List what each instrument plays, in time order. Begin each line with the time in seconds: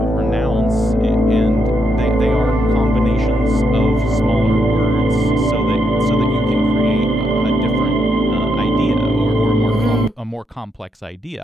Already playing: synth drone A1 A2, analog synth pad C3 A3 B3 E4
0.49 synth texture C6
0.89 analog synth pad D4